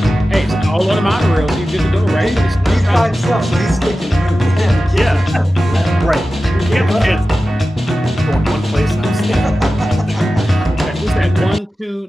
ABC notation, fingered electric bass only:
X:1
M:4/4
L:1/16
Q:"Swing 16ths" 1/4=103
K:G#dor
V:1 name="Fingered electric bass" clef=bass
G,,4 G,,3 G,, F,, z D,,2 F,,2 G,, C,, | F,,2 F,,2 z A,,4 F,3 F,,2 F,,2- | F,,4 F,,3 F,, E,, z C,,2 E,, E,, F,, G,, | G,,2 G,,2 z B,,4 G,,3 G,,2 G,,2- |
G,,4 G,,3 G,, F,, z D,,2 F,,2 G,, D,, |]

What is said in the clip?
Hey, it's all on the monorail, so you're good to go, right? He- But it's he's by himself, so he's sticking and moving. He having kids Yeah. in tow, you know. Right. You got the kids. I'm going one place and I'm staying there all day. what's that? What's that? One, two.